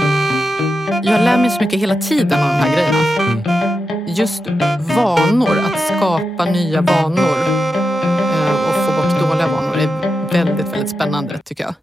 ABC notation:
X:1
M:4/4
L:1/16
Q:"Swing 16ths" 1/4=105
K:Cm
V:1 name="Tenor saxophone"
G6 F F4 z4 z | F2 E2 B2 G2 F2 z6 | F2 E2 B2 G2 E2 z6 | E2 C4 C8- C2- |
C12 z4 |]
V:2 name="Clean electric guitar" clef=bass
D,2 C,2 E,2 G,2 F, G,2 A,2 G,2 F, | D,2 C,2 E,2 G,2 F, G,2 A,2 G,2 F, | D,2 C,2 E,2 G,2 z G,2 A,2 G,2 F, | D,2 C,2 E,2 G,2 F, G,2 A,2 G,2 F, |
D,2 C,2 E,2 G,2 F, G,2 A,2 G,2 z |]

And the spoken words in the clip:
Jag lär mig så mycket hela tiden av de här grejerna. Mm. Just vanor, att skapa nya vanor eh, och få bort dåliga vanor är väldigt, väldigt spännande tycker jag.